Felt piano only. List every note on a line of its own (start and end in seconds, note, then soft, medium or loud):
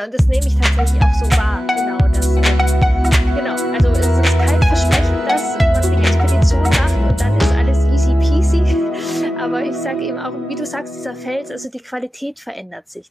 4.02 4.80 A#4 medium
4.70 5.48 E4 medium
4.90 5.59 G#4 medium
5.03 5.76 A#4 medium
5.83 6.61 F#4 medium
6.03 6.49 A#4 medium
6.51 7.29 A#4 medium
6.70 7.39 C#5 medium
7.41 10.54 G#4 medium